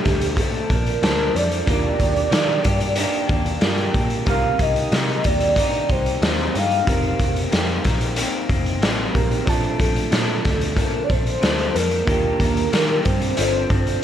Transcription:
Already playing: D4 F4 G4 C5 A5
0.05 D2 F3 A3 D4, kick, snare, closed hi-hat
0.21 closed hi-hat
0.37 A#2 F3 A3 D4 A4, kick, closed hi-hat
0.54 closed hi-hat
0.70 A#1 F3 D4 A#4, kick, closed hi-hat
0.86 closed hi-hat
1.01 D2 A#2 F3 D4 F4 C5 A5, snare, closed hi-hat
1.34 F2 F3 A3 D4 D5, closed hi-hat
1.51 closed hi-hat
1.66 D#2 D#3 A#3 D4 F4 G4, kick, closed hi-hat
1.71 A#4
1.98 D#2 A#3 D4 G4, kick, closed hi-hat
2.16 closed hi-hat
2.30 D#3 A#3 D4 G4, snare, closed hi-hat
2.64 G2 A#3 D4 G4, kick, closed hi-hat
2.80 closed hi-hat
2.95 D#3 A#3 D4 G4, closed hi-hat
3.13 closed hi-hat
3.28 D#2 A#3 D4 G4, kick, closed hi-hat
3.46 closed hi-hat
3.61 G2 D#3 A#3 D4 F4 G4 A#4, snare, closed hi-hat
3.78 closed hi-hat
3.93 A#2 A#3 D4 G4, kick, closed hi-hat
4.10 closed hi-hat
4.25 C2 C3 A#3 C4 D#4 G4, kick, closed hi-hat
4.29 A#4 F5
4.59 C2 A#3 D#4 G4 D#5, kick, closed hi-hat
4.76 closed hi-hat
4.92 C3 A#3 D#4 G4, snare, closed hi-hat
5.09 closed hi-hat
5.24 D#2 A#3 D#4 G4 D5, kick, closed hi-hat
5.40 closed hi-hat
5.56 C3 A#3 D#4 G4, kick, closed hi-hat
5.73 closed hi-hat
5.89 C2 A#3 D#4 G4 C5, kick, closed hi-hat
6.06 closed hi-hat
6.22 D#2 C3 A#3 D#4 G4, snare, closed hi-hat
6.38 closed hi-hat
6.54 G2 A#3 D#4 G4 F5, closed hi-hat
6.71 closed hi-hat
6.84 F1 F2 D#3 A#3 C4 D#4 G4, kick, closed hi-hat
6.89 A#4
7.04 closed hi-hat
7.20 F1 D#3 A#3 C4, kick, closed hi-hat
7.36 closed hi-hat
7.51 F2 D#3 A#3 C4, snare, closed hi-hat
7.69 closed hi-hat
7.84 A#1 D#3 A#3 C4, kick, snare, closed hi-hat
8.01 closed hi-hat
8.16 F2 D#3 A#3 C4, closed hi-hat
8.49 F1 D#3 A#3 C4, kick, closed hi-hat
8.66 closed hi-hat
8.81 A1 F2 D#3 A#3 C4, snare, closed hi-hat
9.13 A#1 D#3 A#3 C4 D#4 G4 A#4, kick, closed hi-hat
9.31 closed hi-hat
9.44 A#1 A#2 F3 A3 C4 D4 F4, kick, closed hi-hat
9.49 A5
9.64 closed hi-hat
9.79 A#1 F3 A3 D4 A4, kick, closed hi-hat
9.96 closed hi-hat
10.11 A#2 F3 A3 D4, snare, closed hi-hat
10.43 D2 F3 A3 D4, kick, snare, closed hi-hat
10.61 closed hi-hat
10.76 A#2 F3 A3 D4 A#4, kick, closed hi-hat
11.04 D5
11.09 A#1 F3 A3 D4 C5, kick, closed hi-hat
11.27 closed hi-hat
11.41 D2 A#2 F3 A3 D4, snare, closed hi-hat
11.59 closed hi-hat
11.74 F2 F3 D4 A#4, closed hi-hat
11.91 closed hi-hat
12.05 D#2 D#3 A#3 D4 F4 G4 A#4, kick, closed hi-hat
12.10 G4
12.40 D#2 A#3 D4 G4, kick, closed hi-hat
12.57 closed hi-hat
12.72 D#3 A#3 D4 G4, snare, closed hi-hat
13.04 G2 A#3 D4 G4 C5, kick, closed hi-hat
13.22 closed hi-hat
13.36 G1 G2 F3 C4 D4 F4, closed hi-hat
13.41 A4
13.70 G1 F3 C4 D4, kick, closed hi-hat
13.87 closed hi-hat

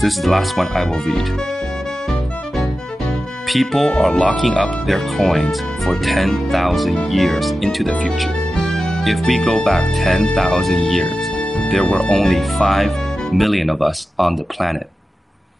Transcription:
0.01 G#5
0.16 C#4 C#5
0.23 F#1 F#2 D3 F#3 B3 D4 F#4 B4
0.69 F#1 F#2 D3 F#3 B3 D4 F#4
0.92 A#3 A#4
1.15 F#1 F#2 C#3 F#3 A#3 E4 F#4
1.38 C#4 C#5
1.61 C#2 C#3 F#3 A#3 E4 F#4
1.85 C#4 C#5
2.07 B1 D3 F#3 B3 D4 F#4 D5
2.30 E4 E5
2.42 D4 D5
2.53 B1 D3 F#3 B3 C#4 D4 F#4 C#5
2.78 B3 B4
2.88 A3 A4
3.00 B1 D3 F#3 B3 D4 F#4 B4
3.26 B3 B4
3.71 A3 A4
3.93 D2 D3 F#3 A3 D4 E4 F#4
4.14 A1 A2 D3 F#3 A3 D4 E4 F#4 E5
4.85 C#2 C#3 E3 A3 C#4 E4 A4 C#5
5.11 B3 B4
5.34 A3 A4
5.58 B3 B4
5.78 F#1 F#2 C#3 F#3 A#3 E4 F#4 A#4
6.00 C#2 C#3 F#3 A#3 B3 E4 F#4 A#4
6.04 B4
6.26 A#3 A#4
6.49 C#4 C#5
6.70 D2 D3 E3 A3 D4 E4 A4 D5
6.95 E4 E5
7.17 C#4 C#5
7.40 D4 D5
7.62 D#2 D#3 A3 B3 D#4 F#4 A4 D#5
7.84 D#2 D#3 A3 B3 D#4 E4 F#4 A4 E5
8.08 F#4 F#5
8.32 A4 A5
8.53 E2 E3 G3 B3 E4 G4 G5
8.79 F#4 F#5
9.00 G4 G5
9.22 A4 A5
9.47 A1 A2 D3 E3 A3 D4 E4 A4
9.69 E1 E2 D3 E3 A3 D4 E4 A4
10.38 A1 A2 C#3 E3 A3 C#4 E4 A4
11.32 D2 D3 F#3 A3 D4 E4 F#4
11.54 A1 A2 D3 F#3 A3 D4 E4 F#4
11.58 E4
12.23 C#2 C#3 F#3 A#3 C#4 F#4 C#5
12.47 E4 E5
12.70 D4 D5
12.92 C#4 C#5
13.16 D2 D3 F#3 B3 D4 F#4 B4
13.37 D2 D3 F#3 A3 B3 D4 F#4 A4
13.41 F#4

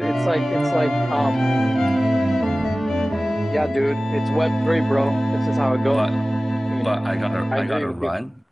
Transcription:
Already playing: A2 D4 F4 F5
0.13 B2 E5
0.34 C3 D5
0.54 D3 F4 F5
0.74 C3
0.95 B2
1.15 A2 C4 E4 A5
1.36 B2 G5
1.58 A2
1.78 G2 E4 F5
1.99 A2 E5
2.21 G2
2.42 F2 A3 D4 F5
2.65 G2 E5
2.87 F2 D5
3.11 E2 G#3 E4 E5
3.35 G#2
3.59 F2
3.84 A2 C4 E4 A5

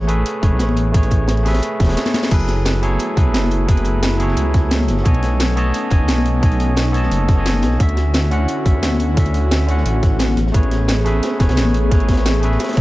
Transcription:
Already playing: A1 A3 G#4 B4 C#5
0.07 A3 G#4 B4 E5, closed hi-hat
0.26 closed hi-hat
0.42 E1 A3 G#4 B4 C#5, kick, closed hi-hat
0.52 C#2
0.59 A1, snare, closed hi-hat
0.69 high conga
0.77 closed hi-hat
0.92 A3 G#4 B4, kick, closed hi-hat
0.97 C#5
1.03 A1, closed hi-hat
1.11 kick, closed hi-hat
1.28 snare, closed hi-hat
1.37 snare, closed hi-hat
1.43 A3 G#4 B4, snare, closed hi-hat
1.48 E5, snare, closed hi-hat
1.54 snare, closed hi-hat
1.59 snare, closed hi-hat
1.62 closed hi-hat
1.80 E1, kick, snare, closed hi-hat
1.84 A3 G#4, snare, closed hi-hat
1.89 B4 C#5, snare, closed hi-hat
1.92 snare, closed hi-hat
1.97 snare, closed hi-hat
2.05 snare, closed hi-hat, high conga
2.14 snare, closed hi-hat, high conga
2.22 snare
2.29 F#1 F#3 A3 B3 E4 G#4 A4, kick, closed hi-hat, crash
2.34 B4
2.40 closed hi-hat
2.48 snare, closed hi-hat
2.65 snare, closed hi-hat
2.74 snare
2.82 F#3 E4 G#4 A4 C#5, closed hi-hat
2.99 closed hi-hat
3.16 C#2 F#3 E4 G#4 A4 B4, kick, closed hi-hat
3.26 A1
3.34 F#1, snare, closed hi-hat
3.44 high conga
3.51 closed hi-hat
3.66 F#3 E4 G#4 A4, kick, closed hi-hat
3.71 B4
3.77 F#1, closed hi-hat
3.85 closed hi-hat
4.03 snare, closed hi-hat
4.12 snare
4.18 F#3 E4 G#4 A4, closed hi-hat
4.22 C#5
4.28 snare
4.37 C#2, closed hi-hat
4.54 kick, snare, closed hi-hat
4.71 snare, closed hi-hat
4.80 high conga
4.88 F#1, snare, closed hi-hat
4.97 snare
5.03 B1 B3 C#4 D#4 A4 C#5 D#5, kick, closed hi-hat
5.08 G#5
5.14 closed hi-hat
5.23 snare, closed hi-hat
5.40 snare, closed hi-hat
5.48 snare
5.56 B3 A4 C#5 D#5 A5, closed hi-hat
5.74 closed hi-hat
5.90 F#1 B3 A4 C#5 D#5 G#5, kick, closed hi-hat
6.00 D#2
6.08 B1, snare, closed hi-hat
6.18 high conga
6.25 closed hi-hat
6.40 B3 A4 C#5 D#5, kick, closed hi-hat
6.45 G#5
6.52 B1, closed hi-hat
6.60 closed hi-hat
6.77 snare, closed hi-hat
6.86 snare
6.92 B3 A4 C#5 D#5, closed hi-hat
6.97 A5
7.03 snare
7.11 F#1, closed hi-hat
7.28 kick, snare, closed hi-hat
7.35 B3 A4 C#5 D#5
7.40 G#5
7.46 snare, closed hi-hat
7.54 closed hi-hat, high conga
7.63 B1, snare, closed hi-hat
7.71 snare
7.78 D2 D3 C#4 E4 F#4, kick, closed hi-hat
7.82 E5
7.89 closed hi-hat
7.97 snare, closed hi-hat
8.14 snare, closed hi-hat
8.24 snare
8.30 D3 C#4 F#4 F#5, closed hi-hat
8.48 closed hi-hat
8.64 A1 D3 C#4 F#4 E5, kick, closed hi-hat
8.74 F#2
8.83 D2, snare, closed hi-hat
8.92 high conga
9.00 closed hi-hat
9.15 D3 C#4 F#4, kick, closed hi-hat
9.20 E5
9.25 D2, closed hi-hat
9.34 closed hi-hat
9.51 snare, closed hi-hat
9.61 snare
9.66 D3 C#4 F#4, closed hi-hat
9.71 F#5
9.77 snare
9.86 A1, closed hi-hat
10.03 kick, snare, closed hi-hat
10.19 snare, closed hi-hat
10.28 snare, high conga
10.37 A1 B3 G#4, snare, closed hi-hat
10.47 snare
10.52 A1 A3 G#4 B4, kick, closed hi-hat
10.57 C#5
10.63 closed hi-hat
10.71 snare, closed hi-hat
10.88 snare, closed hi-hat
10.97 snare
11.05 A3 G#4 B4 E5, snare, closed hi-hat
11.23 snare, closed hi-hat
11.32 snare
11.39 E1 A3 G#4 B4 C#5, kick, snare, closed hi-hat
11.49 C#2, snare, closed hi-hat
11.56 A1, snare, closed hi-hat
11.65 high conga
11.74 closed hi-hat
11.89 A3 G#4 B4, kick, snare, closed hi-hat
11.94 C#5
12.00 A1, closed hi-hat
12.08 kick, snare, closed hi-hat
12.12 snare, closed hi-hat
12.17 snare, closed hi-hat
12.26 snare, closed hi-hat
12.35 snare, closed hi-hat
12.40 A3 G#4 B4, closed hi-hat
12.45 E5
12.52 snare
12.59 snare, closed hi-hat
12.64 snare, closed hi-hat
12.69 snare, closed hi-hat
12.73 snare, closed hi-hat
12.77 E1, kick, snare, closed hi-hat

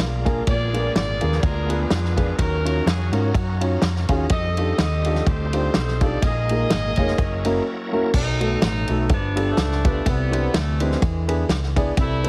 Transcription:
Already playing: G#3 A#3 D4 F4 A#4
0.00 B1 F5
0.25 A#3 D4 F4 G#4 A#4 G#5, kick, ride
0.46 A#1 A#2 G#3 B3 D4 F4 G#4 A#4 D5, kick, ride
0.73 B3 D4 F4 G#4 A#4, ride
0.93 G#1 F4 G#4 D5, snare, ride
1.21 D#2 B3 D4 F4 G#4 A#4, ride
1.32 snare
1.41 D2 D4 F4 A#4, kick, ride
1.69 B3 D4 F4 G#4 B4, ride
1.78 B3 D4 G#4
1.90 F2, snare, ride
2.05 snare
2.15 B3 D4 F4 G#4 B4, kick, ride
2.35 D#2 D#3 C#4 D#4 F#4 A4 A#4 F5, kick, ride
2.40 F#3
2.45 A#4
2.65 C#4 D#4 F4 F#4 A#4, ride
2.83 F2 G#4
2.87 snare, ride
3.11 G#2 A#3 C#4 D#4 F4 F#4 A#4, ride
3.34 F#2, kick, ride
3.61 C#4 D#4 F4 F#4 C#5, ride
3.82 F2, snare, ride
3.96 snare
4.09 D#2 C#4 D#4 F4 F#4 G#4, kick, ride
4.29 F2 G3 C4 D#4 F4 G4 A4 D#5, kick, ride
4.57 D4 D#4 F4 G4 A4, ride
4.78 D#2 G4 A4 D#5, snare, ride
5.04 D4 D#4 F4 G4 A4, ride
5.15 snare
5.26 D2 D#4 A4 C5, kick, ride
5.53 D4 D#4 F4 G4 C5, ride
5.74 B1, snare, ride
5.88 snare
6.01 D4 D#4 F4 G4 A4 D5, kick, ride
6.21 A#1 A#2 G#3 A#3 D#4 F4 G#4 D#5, kick, ride
6.27 A#4
6.49 A#3 D#4 F4 G#4 A#4, ride
6.70 G#1, snare, ride
6.96 F1 A#3 D#4 F4 G#4 C#5, kick, ride
7.08 snare
7.17 F#1 F#3 A#3 C#4 E4 A#4, kick, ride
7.45 A#3 C#4 E4 F#4 A#4, ride
7.92 A#3 C#4 E4 F#4 A#4
8.14 B1 B2 F#3 A3 D#4, kick, crash
8.40 A3 B3 D#4 F#4 A4, ride
8.62 A1 F#3 A3 D#4, snare, ride
8.88 B1 A3 B3 D#4 F#4 A4, ride
9.09 G1 G2 F3 B3 D4, kick, ride
9.35 B3 D4 F4 G4 A4, ride
9.48 F3 A3
9.57 C#2, snare, ride
9.72 snare
9.84 A3 B3 D4 F4 G4 B4, kick, ride
10.05 C2 C3 D3 E3 B3, kick, ride
10.31 C4 D4 E4 G4 B4, ride
10.54 D2 A3, snare, ride
10.80 B2 D3 G#3 C4 D4 E4 G4 B4, ride
10.92 snare
11.01 E2 E3, kick, ride
11.28 B3 D4 E4 G#4 B4, ride
11.49 C#2, snare, ride
11.63 snare
11.76 B3 D4 E4 G#4 D5, kick, ride
11.97 C2 C3 G3 A3 E4, kick, ride
12.23 C4 E4 G4 A4 B4, ride

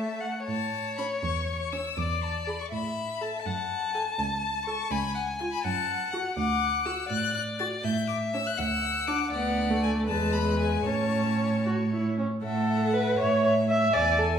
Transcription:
Already playing: A3 E5 A5
0.20 F#5
0.47 A2 C#5 A5
0.97 C#4 B5
1.23 E2 C#6
1.48 C#6
1.72 C#4 E6
1.97 E2 D5 D6
2.23 A5
2.47 G#4 B5
2.60 C#6
2.72 A2 E5 B5
3.21 A4 A5
3.45 F#2 F#5 A5
3.94 A4 G#5
4.18 C#2 A5
4.43 A5
4.65 A4 C#6
4.91 C#2 G#5 B5
5.15 F#5
5.39 F4 G#5
5.51 B5
5.63 F#2 F#5 A5
6.12 F#4 F#5
6.37 D2 F#5 D6
6.86 F#4 E6
7.09 A2 D5 F#6
7.34 F#6
7.59 F#4 A6
7.84 A2 E5 G6
8.08 D6
8.34 C#4 E6
8.46 F#6
8.58 D2 F#5 E6
9.07 D4 D6
9.32 D2 B3 D5 F#5
9.70 A3
9.83 G#5
10.08 E2 G#3 B4 A5
10.33 B5
10.59 G#5
10.86 A2 C#4 C#5 A5
11.66 F#4
11.92 E4
12.18 C#4
12.43 A2 A4 E5 F#5
12.69 E5
12.94 B4 E5
13.19 A2 C#5 E5
13.44 C#5 E5
13.69 E5
13.94 E2 D5 G#5
14.19 A4 G#5

